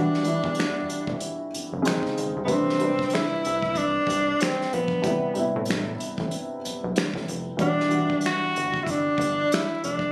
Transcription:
0.00 0.21 E3 medium
0.00 0.23 G3 medium
0.00 0.24 D4 medium
0.00 1.17 D4 medium
0.00 0.25 F#4 medium
0.14 snare soft
0.23 0.34 E2 soft
0.23 1.45 E3 medium
0.23 1.46 G3 medium
0.23 1.47 D4 medium
0.23 closed hi-hat medium
0.27 1.48 E4 medium
0.44 0.82 E2 medium
0.44 kick medium
0.55 closed hi-hat medium
0.60 finger snap medium
0.60 snare loud
0.90 0.97 E1 soft
0.90 closed hi-hat medium
1.07 1.19 E1 medium
1.07 kick medium
1.20 closed hi-hat medium
1.54 1.61 F#1 soft
1.54 closed hi-hat medium
1.73 1.83 F#1 medium
1.82 2.01 A#1 medium
1.82 2.44 C#3 medium
1.82 2.45 G#3 medium
1.82 2.46 C4 medium
1.82 closed hi-hat medium
1.87 2.46 D#4 medium
1.87 finger snap medium
1.87 snare medium
2.03 kick medium
2.03 snare soft
2.18 2.33 G#1 medium
2.18 closed hi-hat medium
2.36 2.51 C2 medium
2.45 2.77 C3 medium
2.45 2.78 G3 medium
2.45 2.53 B3 medium
2.45 kick medium
2.45 closed hi-hat medium
2.49 2.91 A1 loud
2.49 3.15 C4 medium
2.49 2.80 D4 medium
2.49 2.79 B4 medium
2.69 snare soft
2.78 4.01 C3 medium
2.78 4.02 G3 medium
2.78 4.02 B4 medium
2.78 closed hi-hat soft
2.83 4.03 D4 medium
2.99 3.05 C2 soft
2.99 kick medium
2.99 snare soft
3.10 closed hi-hat medium
3.14 3.79 E4 loud
3.14 finger snap medium
3.14 snare loud
3.32 3.37 C2 soft
3.45 3.98 C2 medium
3.45 closed hi-hat medium
3.62 kick medium
3.75 4.43 D4 medium
3.75 kick medium
3.75 closed hi-hat medium
4.07 4.34 C2 medium
4.07 kick medium
4.07 closed hi-hat medium
4.41 4.75 C4 medium
4.41 finger snap medium
4.41 snare loud
4.41 closed hi-hat medium
4.61 snare soft
4.73 4.99 A#1 medium
4.73 5.37 B3 medium
4.73 closed hi-hat medium
4.88 kick medium
5.02 5.20 A1 medium
5.02 5.32 C3 medium
5.02 5.34 G3 medium
5.02 5.35 B3 medium
5.02 kick medium
5.02 closed hi-hat medium
5.07 5.35 E4 medium
5.34 5.44 A2 soft
5.34 6.56 C3 medium
5.34 6.57 G3 medium
5.34 6.58 B3 medium
5.34 closed hi-hat medium
5.39 6.59 E4 medium
5.56 5.93 A2 medium
5.65 closed hi-hat medium
5.70 finger snap medium
5.70 snare loud
6.00 6.08 A1 soft
6.00 closed hi-hat medium
6.18 6.30 A1 medium
6.18 kick medium
6.31 closed hi-hat medium
6.65 6.72 B1 soft
6.65 closed hi-hat medium
6.84 6.94 B1 medium
6.96 finger snap medium
6.96 snare loud
6.96 closed hi-hat medium
7.14 7.25 A1 medium
7.14 kick medium
7.14 snare soft
7.28 7.54 F1 medium
7.28 closed hi-hat medium
7.57 8.02 E1 medium
7.57 7.87 E3 medium
7.57 7.89 G3 medium
7.57 7.90 D4 medium
7.57 8.20 D4 medium
7.57 kick loud
7.57 closed hi-hat medium
7.62 7.91 F#4 medium
7.80 snare soft
7.89 9.11 E3 medium
7.89 9.12 G3 medium
7.89 9.13 D4 medium
7.89 closed hi-hat medium
7.94 9.14 F#4 medium
8.10 8.16 G1 soft
8.10 kick medium
8.21 closed hi-hat medium
8.26 8.85 F#4 loud
8.26 finger snap medium
8.26 snare loud
8.43 8.48 G1 soft
8.56 9.09 G1 medium
8.56 closed hi-hat medium
8.74 kick medium
8.83 8.92 E4 medium
8.83 kick medium
8.83 closed hi-hat medium
8.90 9.55 D4 medium
9.18 9.45 G1 medium
9.18 kick medium
9.18 closed hi-hat medium
9.52 9.84 E4 medium
9.52 finger snap medium
9.52 snare loud
9.52 closed hi-hat medium
9.84 10.10 F1 medium
9.84 10.12 D4 medium
9.84 closed hi-hat medium
9.99 kick medium

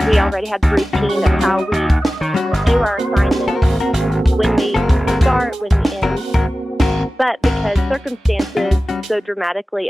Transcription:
0.00 0.10 D2 medium
0.00 0.09 G3 soft
0.00 snare soft
0.00 closed hi-hat medium
0.12 0.27 D#2 loud
0.12 0.28 G3 medium
0.12 0.29 C#4 medium
0.12 0.29 G4 medium
0.12 kick loud
0.12 closed hi-hat medium
0.32 closed hi-hat soft
0.45 closed hi-hat medium
0.63 0.74 D#2 medium
0.63 kick medium
0.63 closed hi-hat medium
0.77 snare loud
0.93 1.06 C#2 medium
0.93 1.07 G3 medium
0.93 1.07 C#4 medium
0.93 1.06 F#4 medium
0.93 closed hi-hat soft
1.08 1.52 G3 soft
1.08 1.52 C#4 soft
1.08 1.53 F#4 soft
1.08 1.27 C#5 medium
1.08 open hi-hat medium
1.26 1.37 D#2 medium
1.26 1.37 G3 medium
1.26 1.36 C#4 medium
1.26 1.36 F#4 medium
1.26 1.40 D#5 loud
1.26 kick loud
1.26 closed hi-hat medium
1.39 1.61 G3 medium
1.39 1.61 C#4 medium
1.39 1.62 F#4 loud
1.39 1.48 F#5 medium
1.39 closed hi-hat loud
1.58 1.90 D#5 medium
1.58 closed hi-hat soft
1.72 1.97 D#2 medium
1.72 closed hi-hat medium
1.89 2.04 F#5 loud
1.89 kick loud
1.89 closed hi-hat soft
2.02 2.21 D#5 loud
2.02 snare loud
2.21 2.32 D#3 medium
2.21 2.54 C#5 loud
2.21 closed hi-hat soft
2.34 2.51 G3 medium
2.34 2.51 C#4 medium
2.34 2.52 F#4 loud
2.34 closed hi-hat medium
2.52 2.64 G1 medium
2.52 2.95 D#5 loud
2.52 snare soft
2.52 closed hi-hat medium
2.66 2.81 G#1 loud
2.66 2.83 C4 medium
2.66 2.83 F#4 medium
2.66 2.84 A#4 loud
2.66 kick loud
2.66 closed hi-hat medium
2.86 closed hi-hat soft
2.98 5.49 A#3 medium
2.98 5.49 C4 soft
2.98 4.56 F#4 medium
2.98 3.64 C5 loud
2.98 closed hi-hat medium
3.16 3.28 F#1 medium
3.16 kick medium
3.16 closed hi-hat medium
3.31 snare loud
3.47 3.68 C4 medium
3.47 3.67 F#4 medium
3.47 3.67 A#4 medium
3.47 muted slap bass stroke soft
3.47 closed hi-hat soft
3.61 3.77 G#1 medium
3.61 3.95 A#4 medium
3.61 kick medium
3.61 open hi-hat medium
3.80 3.91 C4 medium
3.80 3.91 F#4 medium
3.80 3.90 A#4 medium
3.80 closed hi-hat soft
3.93 4.19 G#1 loud
3.93 4.12 G#4 medium
3.93 closed hi-hat medium
4.11 4.41 A4 medium
4.11 closed hi-hat soft
4.26 kick medium
4.26 closed hi-hat medium
4.43 4.55 A#1 medium
4.43 4.58 G#4 medium
4.43 closed hi-hat soft
4.57 4.76 F#4 medium
4.57 snare loud
4.74 4.87 F#1 medium
4.74 4.94 C4 medium
4.74 4.94 F#4 medium
4.74 5.67 G#4 medium
4.74 4.93 A#4 medium
4.74 closed hi-hat soft
4.89 5.04 F#1 medium
4.89 kick loud
4.89 closed hi-hat medium
5.07 5.18 G1 medium
5.07 5.18 C4 medium
5.07 5.18 F#4 medium
5.07 5.17 A#4 medium
5.07 snare soft
5.07 closed hi-hat medium
5.21 5.36 G#1 loud
5.21 5.37 C4 medium
5.21 5.38 F#4 medium
5.21 5.38 C5 medium
5.21 kick loud
5.21 closed hi-hat medium
5.40 closed hi-hat soft
5.53 closed hi-hat medium
5.70 5.82 G#1 loud
5.70 kick medium
5.70 closed hi-hat medium
5.85 snare loud
6.01 6.13 F#1 loud
6.01 6.16 C4 medium
6.01 6.16 F#4 medium
6.01 6.15 A#4 medium
6.01 closed hi-hat soft
6.16 7.08 A#3 medium
6.16 7.08 C4 soft
6.16 7.09 F#4 medium
6.16 open hi-hat medium
6.34 6.46 G#1 loud
6.34 6.45 C4 medium
6.34 6.45 F#4 medium
6.34 6.44 A#4 medium
6.34 kick loud
6.34 closed hi-hat soft
6.80 7.03 G#1 loud
6.80 7.03 C4 loud
6.80 7.03 F#4 loud
6.80 7.03 A#4 loud
6.80 kick medium
6.80 snare loud
6.80 crash medium
7.44 7.66 G#1 loud
7.44 7.66 C4 loud
7.44 7.67 F#4 loud
7.44 7.67 A#4 loud
7.44 kick loud
7.44 snare loud
7.44 crash medium
7.75 7.92 G3 medium
7.75 7.93 C#4 medium
7.75 7.93 F#4 medium
7.75 kick medium
7.75 closed hi-hat medium
7.94 closed hi-hat soft
8.07 closed hi-hat medium
8.25 kick medium
8.25 closed hi-hat soft
8.39 snare medium
8.56 8.77 G3 medium
8.56 8.76 C#4 medium
8.56 8.76 F#4 medium
8.56 closed hi-hat soft
8.71 kick medium
8.71 closed hi-hat medium
8.89 9.00 G3 medium
8.89 8.99 C#4 medium
8.89 8.99 F#4 medium
8.89 closed hi-hat soft
9.03 closed hi-hat medium

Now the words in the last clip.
we already had the routine of how we do our assignments, when we start, when we end. But because circumstances so dramatically